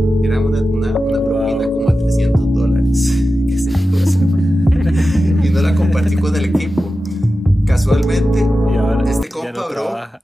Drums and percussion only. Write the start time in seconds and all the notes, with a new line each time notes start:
0.49 closed hi-hat
0.94 finger snap, closed hi-hat
1.88 kick, closed hi-hat
2.34 kick, closed hi-hat
3.28 closed hi-hat
3.73 finger snap, closed hi-hat
4.66 kick, closed hi-hat
5.13 closed hi-hat
6.07 closed hi-hat
6.53 snare, closed hi-hat
6.78 snare
7.23 mid tom
7.45 closed hi-hat, mid tom
7.68 floor tom
7.91 kick, closed hi-hat
8.85 closed hi-hat